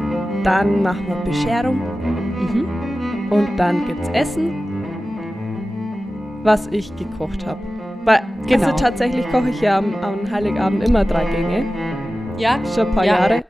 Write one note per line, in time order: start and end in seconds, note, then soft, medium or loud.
0.00 0.10 D2 medium
0.11 0.27 F3 medium
0.28 0.44 G3 medium
0.45 0.61 F3 medium
0.60 0.77 D2 medium
0.76 0.93 A3 medium
0.94 1.10 G3 medium
1.11 1.27 F3 medium
1.28 1.44 D3 medium
1.45 1.62 A#2 medium
1.61 1.79 G2 medium
1.80 1.97 F2 medium
1.98 2.15 E2 medium
2.17 2.33 G3 medium
2.33 2.49 B3 medium
2.50 2.66 G3 medium
2.65 2.82 E2 medium
2.82 2.99 C#4 medium
2.99 3.15 B3 medium
3.14 3.31 G3 medium
3.31 3.48 C#4 medium
3.49 3.65 G3 medium
3.65 3.81 D4 medium
3.82 3.98 B3 medium
3.98 4.14 F2 medium
4.16 4.32 D3 medium
4.33 4.49 G3 soft
4.50 4.66 D3 soft
4.67 4.83 G2 medium
4.84 5.00 E3 medium
5.02 5.18 A3 soft
5.19 5.36 E3 soft
5.35 5.53 A2 soft
5.55 5.73 G3 soft
5.72 5.90 A3 soft
5.92 6.10 G3 soft
6.10 6.83 D2 soft
6.85 7.02 E2 soft
7.03 7.21 A3 soft
7.21 7.39 G3 soft
7.40 7.58 F3 soft
7.58 7.77 A3 soft
7.79 7.98 F3 soft
7.98 8.17 A#3 soft
8.18 8.37 G3 soft
8.37 8.56 D2 medium
8.58 8.75 F3 medium
8.75 8.92 A3 medium
8.92 9.09 G3 medium
9.07 9.24 F3 medium
9.25 9.42 E3 medium
9.41 9.59 D3 medium
9.58 9.75 E3 medium
9.75 9.92 A3 medium
9.92 10.09 F3 medium
10.09 10.26 G3 medium
10.27 10.43 A#3 medium
10.42 10.59 D2 medium
10.60 10.77 G3 medium
10.77 10.93 A3 medium
10.94 11.10 G3 medium
11.09 11.25 F3 medium
11.26 11.42 E3 medium
11.42 11.59 F3 medium
11.59 11.75 A3 medium
11.75 11.92 E3 medium
11.92 12.09 C#3 medium
12.08 12.26 A2 medium
12.26 12.45 F2 medium
12.45 12.63 D2 medium
12.63 12.80 F3 medium
12.81 12.98 A3 medium
12.99 13.15 G3 medium
13.13 13.30 F3 medium
13.32 13.40 E3 medium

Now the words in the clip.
dann machen wir Bescherung mhm. und dann gibt's Essen, was ich gekocht habe. Weil, Genau. also tatsächlich koche ich ja am, am Heiligabend immer drei Gänge, ja, schon ein paar Ja. Jahre.